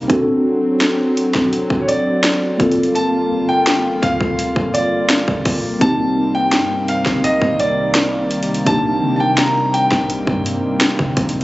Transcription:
0.08 1.31 D1 loud
0.08 2.57 F#3 medium
0.08 2.55 C4 medium
0.08 2.57 C4 medium
0.08 2.56 D4 medium
0.08 2.56 F#4 medium
0.08 kick loud
0.08 closed hi-hat medium
0.13 2.57 A4 medium
0.81 snare loud
0.81 closed hi-hat medium
1.17 closed hi-hat medium
1.35 1.69 D1 loud
1.35 kick medium
1.35 snare medium
1.53 closed hi-hat medium
1.70 2.56 D1 loud
1.70 kick loud
1.81 1.88 C#5 medium
1.88 2.99 D5 medium
1.88 closed hi-hat medium
2.24 snare loud
2.24 closed hi-hat medium
2.58 3.28 G1 loud
2.58 11.44 G3 medium
2.58 5.41 A#3 medium
2.58 11.44 A#3 medium
2.58 5.41 C4 medium
2.58 5.78 F4 medium
2.58 5.42 F4 medium
2.58 kick loud
2.58 closed hi-hat medium
2.63 5.43 A4 medium
2.71 closed hi-hat medium
2.83 closed hi-hat soft
2.95 3.50 A5 loud
2.95 closed hi-hat medium
3.31 3.86 G1 loud
3.49 4.04 G5 loud
3.66 snare loud
3.66 closed hi-hat medium
3.85 4.02 A1 loud
4.02 4.54 D2 loud
4.02 4.76 F5 loud
4.02 kick loud
4.02 closed hi-hat medium
4.21 kick medium
4.39 closed hi-hat medium
4.56 5.25 G1 loud
4.56 kick loud
4.74 5.84 D5 medium
4.74 closed hi-hat medium
5.10 snare loud
5.10 closed hi-hat medium
5.28 5.79 A#1 loud
5.28 kick medium
5.45 kick loud
5.45 open hi-hat medium
5.80 6.55 C2 loud
5.80 11.44 C3 medium
5.80 11.44 D#3 medium
5.80 8.62 A#3 medium
5.80 8.64 C4 medium
5.80 8.63 C4 medium
5.80 8.64 D#4 medium
5.80 6.31 A5 loud
5.80 kick loud
5.80 closed hi-hat medium
5.85 8.65 G4 medium
6.35 6.90 G5 loud
6.52 7.04 G2 medium
6.52 snare loud
6.52 closed hi-hat medium
6.88 7.25 F5 medium
6.88 closed hi-hat medium
7.06 7.41 C2 loud
7.06 kick medium
7.06 snare medium
7.24 7.57 D#5 loud
7.24 closed hi-hat medium
7.42 8.63 C2 loud
7.42 kick medium
7.60 8.70 D5 medium
7.60 closed hi-hat medium
7.95 snare loud
7.95 closed hi-hat medium
8.31 closed hi-hat medium
8.43 closed hi-hat medium
8.54 closed hi-hat soft
8.65 9.01 C2 loud
8.65 11.44 A#3 medium
8.65 11.44 C4 medium
8.65 11.44 D4 medium
8.65 11.44 D#4 medium
8.65 9.15 A5 loud
8.65 kick loud
8.65 closed hi-hat medium
8.70 11.44 G4 medium
9.03 9.88 C3 loud
9.16 9.39 G5 medium
9.16 9.21 A5 medium
9.37 9.71 A#5 loud
9.37 snare loud
9.37 closed hi-hat medium
9.74 11.13 G5 loud
9.74 closed hi-hat medium
9.92 10.26 C2 loud
9.92 kick medium
9.92 snare medium
10.10 closed hi-hat medium
10.27 10.62 G2 loud
10.27 kick loud
10.46 closed hi-hat medium
10.81 snare loud
10.81 closed hi-hat medium
10.99 11.16 C3 loud
10.99 kick loud
11.17 11.44 C2 loud
11.17 kick loud
11.17 closed hi-hat medium
11.17 open hi-hat medium
11.29 closed hi-hat medium

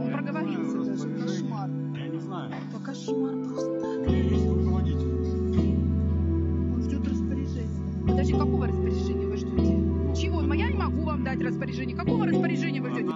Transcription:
0.00 1.25 D3 medium
0.00 1.28 G3 medium
0.00 1.25 A3 medium
0.00 1.25 C4 medium
0.00 4.10 D4 medium
0.00 1.26 E4 medium
0.00 4.09 B4 medium
3.08 3.56 C4 medium
3.08 3.55 A4 medium
3.58 3.82 E4 medium
3.58 3.81 C5 medium
3.83 4.31 C4 medium
3.83 4.30 A4 medium
4.07 4.28 E2 medium
4.07 4.28 D3 medium
4.07 4.29 G3 medium
4.07 4.29 A3 medium
4.07 4.29 B3 medium
4.07 4.29 F#4 medium
4.32 5.37 E2 medium
4.32 5.37 D3 medium
4.32 5.37 G3 medium
4.32 5.38 A3 medium
4.32 5.38 B3 medium
4.32 5.38 F#4 medium
5.56 7.25 E2 medium
5.56 7.25 D3 medium
5.56 5.64 F#3 medium
5.56 7.25 A3 medium
5.56 7.25 B3 medium
5.56 7.26 E4 medium
5.64 7.28 G3 medium
8.06 8.28 E2 medium
8.06 8.28 D3 medium
8.06 8.28 G3 medium
8.06 8.29 A3 medium
8.06 8.29 B3 medium
8.06 8.29 F#4 loud
8.32 9.37 E2 medium
8.32 9.37 D3 medium
8.32 9.37 G3 medium
8.32 9.37 A3 medium
8.32 9.38 B3 medium
8.32 9.38 G4 loud
9.56 11.25 E2 medium
9.56 11.25 D3 medium
9.56 9.64 F#3 medium
9.56 11.25 A3 medium
9.56 11.25 B3 medium
9.56 11.26 E4 loud
9.64 11.28 G3 medium
12.07 12.28 D3 medium
12.07 12.28 G3 medium
12.07 12.29 B3 medium
12.07 12.29 C4 medium
12.07 12.29 E4 medium
12.32 13.11 D3 medium
12.32 13.11 G3 medium
12.32 13.11 B3 medium
12.32 13.11 C4 medium
12.32 13.11 F#4 medium

